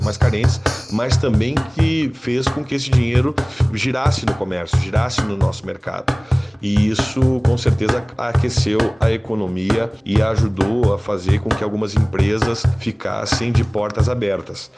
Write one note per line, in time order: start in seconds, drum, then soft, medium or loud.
0.21 cajon bass loud
0.21 tambourine soft
0.43 cajon bass loud
0.43 cajon slap soft
0.43 tambourine medium
0.66 cajon slap loud
0.66 tambourine medium
0.88 cajon slap soft
0.88 tambourine medium
1.12 cajon bass loud
1.34 cajon bass medium
1.57 cajon slap loud
1.79 cajon bass medium
2.02 cajon slap soft
2.24 cajon slap soft
2.47 cajon slap loud
2.70 cajon slap soft
2.93 cajon bass medium
3.15 cajon bass medium
3.38 cajon slap medium
3.60 cajon bass medium
3.83 cajon slap soft
4.05 cajon bass medium
4.05 cajon slap soft
4.28 cajon slap medium
4.51 cajon slap soft
4.73 cajon bass medium
4.96 cajon bass medium
5.18 cajon slap medium
5.41 cajon bass medium
5.64 cajon slap soft
5.86 cajon slap soft
6.08 cajon slap loud
6.31 cajon bass medium
6.54 cajon slap soft
6.76 cajon bass medium
6.99 cajon slap medium
7.22 cajon bass medium
7.45 cajon bass medium
7.67 cajon bass medium
7.67 cajon slap soft
7.89 cajon slap loud
8.12 cajon slap soft
8.35 cajon bass loud
8.57 cajon bass medium
8.80 cajon slap medium
9.02 cajon bass medium
9.25 cajon slap soft
9.47 cajon slap soft
9.70 cajon slap loud
9.93 cajon slap soft
10.16 cajon bass medium
10.38 cajon bass medium
10.61 cajon slap loud
10.83 cajon bass medium
11.06 cajon slap soft
11.28 cajon bass medium
11.28 cajon slap soft
11.51 cajon slap loud
11.74 cajon slap soft
11.96 cajon bass loud
12.19 cajon bass medium
12.42 cajon slap medium
12.64 cajon bass medium
12.87 cajon slap soft
13.10 cajon slap soft
13.32 cajon slap loud
13.55 cajon bass medium
13.78 cajon slap soft
13.99 cajon bass medium